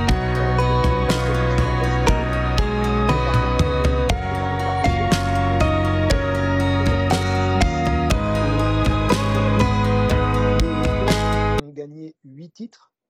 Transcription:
Already playing: D#3 F#3 A#3 D#4 F#4 A4 A#4
0.08 B1 B2 F#3 B3 D#4 F#4 C#5 D#5 C#6, kick, floor tom
0.35 D#4
0.58 B3 F#4 B4
0.84 B1 C#4, floor tom
1.08 B1 B3 D#4 F4 F#4, snare
1.34 C#4
1.58 F#4, floor tom
1.84 D#4
2.07 B1 B2 A#3 D#4 A#4 D#5 D#6, kick, floor tom
2.33 D#4
2.58 G#3 F#4 G#4, kick
2.84 C#4
3.09 B3 D#4 F#4 B4, high tom
3.34 C#4, mid tom
3.59 C#2 F#4, mid tom
3.84 D#4, floor tom
4.09 F#1 F#2 F#3 C#4 A#4 F#5 A#5 C#6, kick, floor tom
4.13 F#4
4.35 C#4
4.59 F#4
4.84 F#1 A#3 F4 F5, floor tom
5.10 F#1 F#3 C#4 F4, snare
5.35 A#3
5.60 D#4 F#4 D#5, floor tom
5.85 C#4
6.10 F#1 F#2 F#3 C#4 A#4 C#5 D#6, kick, floor tom
6.35 C#4
6.60 F#4
6.86 A#3, floor tom
7.10 F#3 C#4 F#4 A#4 F#5, snare
7.35 A#3
7.61 D#2 F4 F5, kick, floor tom
7.85 C#4, floor tom
8.10 G#1 G#2 G#3 D#4 B4 D#5 G#5, kick, floor tom
8.35 D#4
8.59 G#4
8.85 G#1 B3, floor tom
9.09 G#1 G#3 C#4 D#4 G#4 B4 C#5, snare
9.35 B3
9.59 B3 G#4 B4, floor tom
9.84 D#4
10.09 G#1 G#2 G#3 D#4 B4 F#5, floor tom
10.34 D#4
10.59 G#4, kick
10.83 B3, floor tom
11.08 G#3 D#4 G#4 B4, snare
11.32 B3

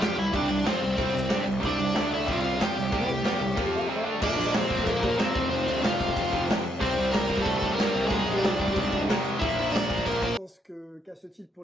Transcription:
0.00 F2 F3 C4 F4 G4 G5, snare, crash
0.16 C2 C3 G3 E4 E5, crash
0.32 C2 C3 G3 C4 D4 D5, kick, crash
0.49 C2 C3 G3, crash
0.64 F2 F3 C4 F4, snare, crash
0.68 C4 C5
0.81 C2 C3 G3, crash
0.97 C2 C3 G3 C4, kick, crash
1.14 C2 C3 G3, crash
1.29 G2 G3 D4 G4, snare, crash
1.45 C2 C3 G3, crash
1.60 C2 C3 G3 C4, kick, crash
1.65 D4 D5
1.78 C2 C3 G3, crash
1.95 D2 D3 A3 D4, snare, crash
2.12 E4 E5, crash
2.27 C2 C3 G3 C4 F4, kick, crash
2.31 F5
2.44 crash
2.59 F2 F3 C4 F4 G4, snare, crash
2.63 G5
2.75 C2 C3 G3, crash
2.92 C2 C3 G3 C4, kick, crash
3.08 C2 C3 G3, crash
3.24 F2 F3 C4 F4, snare, crash
3.40 C2 C3 G3, crash
3.56 F2 F3 C4 F4, kick, crash
3.74 crash
3.89 C3 G3 C4
4.04 D3 A3 D4
4.20 A#1 A#2 F3 A#3 D5, kick, crash
4.24 D4
4.37 A#1, crash
4.54 A#1 C4 C5, snare, crash
4.68 A#2 F3 A#3, kick, crash
4.78 kick
4.86 A#1 A#4, kick, crash
4.91 A#3
5.00 A#3 A#4, kick, crash
5.17 F2 A#2 F3 A#3 C4 C5, snare, crash
5.33 F1 F2 C3 F3, kick, crash
5.49 F1 C4 C5, crash
5.67 D2, crash
5.83 F1 F2 C3 F3 F4 F5, snare, crash
6.00 kick, crash
6.08 kick
6.17 F1, kick, crash
6.32 F1 F2 C3 F3, kick, crash
6.49 F2, snare, crash
6.66 crash
6.80 C2 C3 G3 C4 C5, kick, crash
6.98 C2, crash
7.12 C2 A#3 A#4, snare, crash
7.28 C3 G3 C4, kick, crash
7.38 kick
7.42 C2 A3 A4, kick, crash
7.58 A4, kick
7.63 A3, crash
7.74 G2 C3 A#4
7.79 G3 A#3 C4, snare, crash
7.94 C2, crash
8.07 C2 G#2 G#4, kick, crash
8.11 D#3 G#3
8.26 A#1, crash
8.38 D5
8.42 C2 D4, snare, crash
8.58 G#2 D#3 G#3, kick, crash
8.68 kick
8.76 C2, kick, crash
8.93 C2, kick, crash
9.08 G#2 C3 D#3 G#3, snare, crash
9.26 crash
9.39 A#1 A#2 F3 A#3 E4 E5, kick, crash
9.55 A#1, crash
9.72 A#1 D4 D5, snare, crash
9.88 A#2 F3 A#3, kick, crash
9.98 kick
10.05 A#1 A#3 A#4, kick, crash
10.22 A#3 A#4, kick, crash

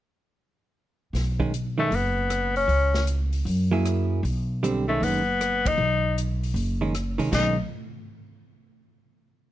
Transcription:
1.13 B1, snare, open hi-hat
1.40 D#3 G#3 C#4, kick
1.54 closed hi-hat
1.78 D#3 G#3 A3 C#4
1.91 F#1, open hi-hat
1.95 B3
2.30 cross-stick, closed hi-hat
2.56 C#4, open hi-hat
2.68 C#2, open hi-hat
2.94 snare
3.07 closed hi-hat
3.33 open hi-hat
3.45 F#2, open hi-hat
3.71 F#3 A#3 E4 G#4
3.85 cross-stick, closed hi-hat
4.23 B1, open hi-hat
4.63 D3 G3 C4, closed hi-hat
4.88 D#3 G#3 A3 C#4
5.00 F#1 B3, open hi-hat
5.41 cross-stick, closed hi-hat
5.66 D#4, kick, ride
5.78 B1
6.18 closed hi-hat
6.43 open hi-hat
6.54 F#1, open hi-hat
6.81 D#3 G#3 C#4
6.95 cross-stick, closed hi-hat
7.18 C2 D#3 G#3 C#4, open hi-hat
7.31 B1 D#3 G#3 C#4 D#4, kick, snare, crash

